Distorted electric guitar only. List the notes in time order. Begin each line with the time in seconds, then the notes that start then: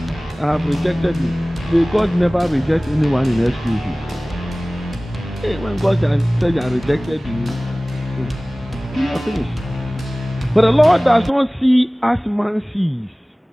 0.09 D2
0.52 E2
1.57 D2
2.00 F2
2.21 D2
2.62 D2
3.04 G2
3.46 D2
4.31 F2
4.94 A#2
5.15 G2
5.78 A#2
6.41 C3
6.82 A#2
7.25 C3
8.30 C3
8.72 A#2
8.94 D3
9.36 A#2
9.57 C3
10.00 C3
10.41 A#2
10.83 F3
11.26 C3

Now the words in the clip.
I have rejected him. May God never reject anyone in FCC. Hey, when God says I rejected you, eh, you are finished. But the Lord does not see as man sees.